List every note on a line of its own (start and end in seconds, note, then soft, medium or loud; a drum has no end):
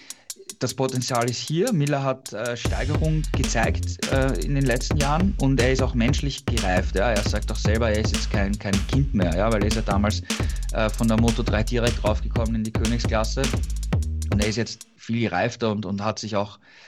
0.10 closed hi-hat medium
0.30 closed hi-hat medium
0.50 closed hi-hat medium
0.69 closed hi-hat medium
0.89 closed hi-hat medium
0.95 closed hi-hat medium
1.02 closed hi-hat medium
1.08 closed hi-hat medium
1.15 closed hi-hat medium
1.21 closed hi-hat medium
1.28 closed hi-hat medium
1.48 closed hi-hat medium
1.67 closed hi-hat medium
1.87 closed hi-hat medium
2.26 closed hi-hat medium
2.46 closed hi-hat medium
2.65 2.86 F1 loud
2.65 kick loud
2.65 closed hi-hat medium
2.65 crash loud
2.85 2.94 G#2 loud
2.95 3.32 F1 loud
2.95 kick loud
3.04 closed hi-hat medium
3.24 closed hi-hat medium
3.34 3.62 F1 loud
3.34 kick loud
3.44 snare loud
3.44 closed hi-hat medium
3.63 3.92 F2 loud
3.63 kick loud
3.63 closed hi-hat medium
3.83 closed hi-hat medium
4.03 snare medium
4.03 closed hi-hat medium
4.09 4.88 F1 loud
4.09 kick medium
4.09 closed hi-hat medium
4.16 closed hi-hat medium
4.22 closed hi-hat medium
4.29 closed hi-hat medium
4.35 closed hi-hat medium
4.42 closed hi-hat medium
4.61 closed hi-hat soft
4.66 closed hi-hat medium
4.71 closed hi-hat medium
4.76 closed hi-hat medium
4.81 closed hi-hat medium
4.91 5.19 F1 loud
4.91 kick loud
5.00 snare loud
5.00 closed hi-hat medium
5.20 5.58 F1 loud
5.20 kick medium
5.40 closed hi-hat medium
5.59 5.78 F1 loud
5.59 kick medium
5.59 snare medium
5.59 closed hi-hat medium
5.79 6.07 G#1 loud
5.79 kick loud
5.79 closed hi-hat medium
6.08 6.27 G#1 loud
6.08 kick loud
6.18 closed hi-hat medium
6.38 closed hi-hat medium
6.48 6.76 G#1 loud
6.48 kick loud
6.57 snare loud
6.57 closed hi-hat medium
6.77 7.24 G#1 loud
6.77 kick loud
6.77 closed hi-hat medium
6.97 closed hi-hat medium
7.16 snare loud
7.16 closed hi-hat medium
7.23 7.64 G#1 loud
7.23 kick medium
7.23 closed hi-hat medium
7.29 closed hi-hat medium
7.36 closed hi-hat medium
7.42 closed hi-hat medium
7.49 closed hi-hat medium
7.55 closed hi-hat medium
7.65 8.03 D#2 loud
7.65 kick loud
7.75 closed hi-hat medium
7.95 closed hi-hat medium
8.04 8.33 G#1 loud
8.04 kick loud
8.14 snare loud
8.14 closed hi-hat medium
8.34 8.53 G#1 loud
8.34 kick loud
8.54 closed hi-hat medium
8.73 8.92 G#1 loud
8.73 kick medium
8.73 snare medium
8.73 open hi-hat soft
8.93 9.14 F1 loud
8.93 kick loud
8.93 closed hi-hat medium
9.12 9.22 G#2 loud
9.22 9.60 F1 loud
9.22 kick loud
9.32 closed hi-hat medium
9.52 closed hi-hat medium
9.61 9.90 F1 loud
9.61 kick loud
9.71 snare loud
9.71 closed hi-hat medium
9.91 10.19 F2 loud
9.91 kick medium
9.91 closed hi-hat medium
10.10 closed hi-hat medium
10.30 snare medium
10.30 closed hi-hat medium
10.37 11.15 F1 loud
10.37 kick medium
10.37 closed hi-hat medium
10.43 closed hi-hat medium
10.50 closed hi-hat medium
10.56 closed hi-hat medium
10.63 closed hi-hat medium
10.69 closed hi-hat medium
10.89 closed hi-hat soft
10.94 closed hi-hat medium
10.99 closed hi-hat medium
11.04 closed hi-hat medium
11.08 closed hi-hat medium
11.18 11.46 F1 loud
11.18 kick loud
11.28 snare loud
11.28 closed hi-hat medium
11.48 11.85 F1 loud
11.48 kick medium
11.67 closed hi-hat medium
11.87 12.06 F1 loud
11.87 kick medium
11.87 snare loud
11.87 closed hi-hat medium
12.06 12.35 G#1 loud
12.06 kick loud
12.06 closed hi-hat medium
12.36 12.55 G#1 loud
12.36 kick loud
12.46 closed hi-hat medium
12.65 closed hi-hat medium
12.75 13.03 G#1 loud
12.75 kick loud
12.85 snare loud
12.85 closed hi-hat medium
13.05 13.52 G#1 loud
13.05 kick loud
13.05 closed hi-hat medium
13.24 closed hi-hat medium
13.44 snare medium
13.44 closed hi-hat medium
13.50 13.91 G#1 loud
13.50 kick medium
13.50 closed hi-hat medium
13.57 closed hi-hat medium
13.63 closed hi-hat medium
13.70 closed hi-hat medium
13.76 closed hi-hat medium
13.83 closed hi-hat medium
13.93 14.30 D#2 loud
13.93 kick loud
14.03 closed hi-hat medium
14.22 closed hi-hat medium
14.32 14.41 G#1 loud
14.32 kick loud
14.42 snare loud
14.42 closed hi-hat medium
14.81 closed hi-hat medium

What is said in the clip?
das Potenzial ist hier. Miller hat äh, Steigerung gezeigt äh, in den letzten Jahren und er ist auch menschlich gereift. Ja. Er sagt auch selber, er ist jetzt kein, kein Kind mehr, ja, weil er ist ja damals äh, von der Moto 3 direkt raufgekommen in die Königsklasse und er ist jetzt viel gereifter und, und hat sich auch